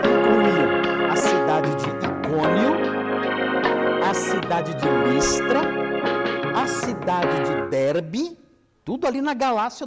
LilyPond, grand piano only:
<<
  \new Staff \with { instrumentName = "Grand piano" } { \time 6/8 \key des \major \tempo 4. = 50 <des' f' aes'>4 r8 <des' f' aes'>4 r8 | <aes c' ees' ges' c''>4 r8 <aes c' ees' ges' bes'>4 r8 | <des' f' aes'>4 r8 <des' f' aes'>4 r8 | <des' f' aes'>8 r2 r8 | }
  \new Staff \with { instrumentName = "Grand piano" } { \clef bass \time 6/8 \key des \major des4. r4. | aes,4. r4. | des4. r4. | des,8 r2 r8 | }
>>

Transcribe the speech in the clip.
incluíam a cidade de Icônio, a cidade de Listra, a cidade de Derbe, tudo ali na Galácia